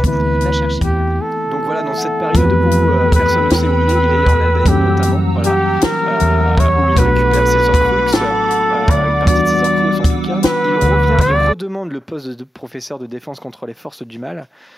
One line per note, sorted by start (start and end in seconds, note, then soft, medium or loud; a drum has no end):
0.02 0.77 D2 medium
0.02 2.30 E3 medium
0.02 2.31 A3 soft
0.02 2.31 B3 soft
0.02 kick medium
0.02 closed hi-hat medium
0.06 2.32 C4 medium
0.06 2.33 E4 medium
0.06 0.78 B4 medium
0.41 closed hi-hat soft
0.81 1.18 E2 medium
0.81 1.23 G4 medium
0.81 kick medium
0.81 closed hi-hat soft
1.21 2.38 A4 medium
1.59 1.76 A5 medium
1.78 1.96 E5 medium
1.98 2.33 F#5 medium
2.33 3.46 F2 medium
2.33 4.61 E3 medium
2.33 4.61 A3 medium
2.33 4.62 B3 medium
2.33 4.63 A4 loud
2.33 3.13 B4 medium
2.33 4.64 G5 medium
2.33 4.64 B5 medium
2.33 6.92 E6 loud
2.33 kick loud
2.33 closed hi-hat medium
2.38 4.63 C4 medium
2.38 2.43 F#4 medium
2.45 4.67 G4 medium
2.71 closed hi-hat medium
3.12 3.49 B4 medium
3.12 kick loud
3.12 closed hi-hat medium
3.50 4.24 E2 loud
3.50 4.70 B4 medium
3.50 snare loud
3.50 closed hi-hat medium
3.89 closed hi-hat soft
4.26 4.62 E2 loud
4.26 kick medium
4.26 closed hi-hat soft
4.64 5.77 F#2 loud
4.64 6.92 E3 medium
4.64 6.92 G3 medium
4.64 6.93 A#3 medium
4.64 6.94 C#4 medium
4.64 6.94 G4 medium
4.64 11.53 F#5 medium
4.64 6.94 A#5 medium
4.64 kick loud
4.64 closed hi-hat medium
4.68 6.94 F#3 medium
4.68 5.17 G4 medium
5.03 closed hi-hat medium
5.44 5.85 G4 medium
5.44 closed hi-hat medium
5.81 6.61 A#4 medium
5.81 muted fingered electric bass stroke medium
5.81 snare loud
5.81 closed hi-hat medium
6.20 6.93 E2 medium
6.20 closed hi-hat medium
6.57 7.00 C#5 medium
6.57 kick loud
6.57 closed hi-hat soft
6.95 8.13 B1 medium
6.95 9.23 F#3 medium
6.95 9.23 A3 medium
6.95 9.24 B3 medium
6.95 9.24 D4 medium
6.95 9.25 A4 loud
6.95 8.15 B4 loud
6.95 9.25 B5 medium
6.95 9.25 D6 loud
6.95 kick loud
6.95 closed hi-hat medium
7.00 9.25 F#4 medium
7.33 closed hi-hat medium
7.74 kick medium
7.74 closed hi-hat medium
8.12 8.89 A1 loud
8.12 8.92 A4 loud
8.12 snare loud
8.12 closed hi-hat medium
8.50 closed hi-hat soft
8.88 9.28 D2 loud
8.88 9.27 D5 medium
8.88 kick loud
8.88 closed hi-hat soft
9.25 10.39 E2 loud
9.25 11.53 E3 medium
9.25 11.53 G3 medium
9.25 11.53 B3 medium
9.25 11.53 D4 medium
9.25 10.12 D5 loud
9.25 11.53 D6 medium
9.25 11.53 E6 loud
9.25 kick loud
9.25 closed hi-hat medium
9.30 11.53 F#4 medium
9.64 closed hi-hat medium
10.04 kick loud
10.04 closed hi-hat medium
10.43 11.22 B4 loud
10.43 muted fingered electric bass stroke medium
10.43 snare loud
10.43 closed hi-hat medium
10.81 11.53 D2 medium
10.81 closed hi-hat medium
11.19 11.53 D5 loud
11.19 kick loud
11.19 closed hi-hat soft